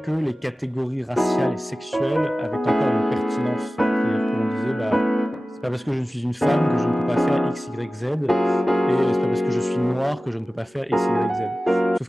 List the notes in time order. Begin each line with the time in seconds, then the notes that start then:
1.16 F#3 B3 D#4 E4 G#4
1.93 E4 C#5
2.15 D#4 B4
2.53 B3 G#4
2.67 A3 B3 C#4 E4 G#4
3.78 A3 B3 C#4 E4 B4
4.91 A3 B3 C#4 E4 B4
6.41 D#3 B3 C#4 D#4 G#4
6.47 F3
7.16 F3 B3 C#4 D#4 G#4
8.28 F#3 A#3 C#4 F4 G#4
8.66 F#3 A#3 C#4 F4 G#4
10.92 F#3 A#3 C#4 F4 G#4 A#5
11.15 G#5
11.29 F#5
11.66 F#3 A#3 C#4 F4 A#4 F5